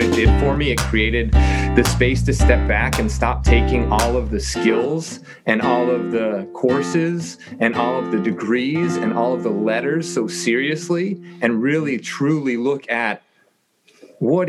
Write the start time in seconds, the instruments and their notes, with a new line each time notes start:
Already playing: fingered electric bass F1, nylon-string guitar A4
0.00 nylon-string guitar C4 F4
0.12 snare
0.25 fingered electric bass C2, nylon-string guitar C3 G3 D4 E4 G4, kick
0.53 nylon-string guitar C3 G3
0.67 fingered electric bass D2
0.78 fingered electric bass C2, nylon-string guitar C3, clap
0.83 nylon-string guitar G3
1.33 fingered electric bass C2, nylon-string guitar C3 G3 D4 E4 G4, kick
1.86 fingered electric bass A#1, nylon-string guitar C3 G3, clap
2.12 fingered electric bass A#1, nylon-string guitar C3 G3
2.39 fingered electric bass C2, nylon-string guitar C3 G3 D4 E4 G4, kick
2.66 nylon-string guitar C3 G3
2.81 fingered electric bass D2
2.92 fingered electric bass C2, nylon-string guitar C3 G3, clap
3.19 nylon-string guitar C3 G3
3.46 fingered electric bass C2, nylon-string guitar C3 G3 D4 E4 G4, kick
4.00 nylon-string guitar C3 G3, clap
4.26 nylon-string guitar C3 G3
4.54 nylon-string guitar F3 C4 F4 A4
4.81 nylon-string guitar F3 C4
5.07 nylon-string guitar F3 C4
5.61 nylon-string guitar F3 C4 F4 A4
6.14 nylon-string guitar F3 C4
6.68 nylon-string guitar F3 C4 F4 A4
6.94 nylon-string guitar F3
7.20 nylon-string guitar F3 C4
7.47 nylon-string guitar F3 C4
7.73 nylon-string guitar F3 C4 F4 A4
8.28 nylon-string guitar F3 C4
8.55 nylon-string guitar F3 C4
8.75 nylon-string guitar F3
8.83 nylon-string guitar C4
8.89 nylon-string guitar F4
8.95 nylon-string guitar A4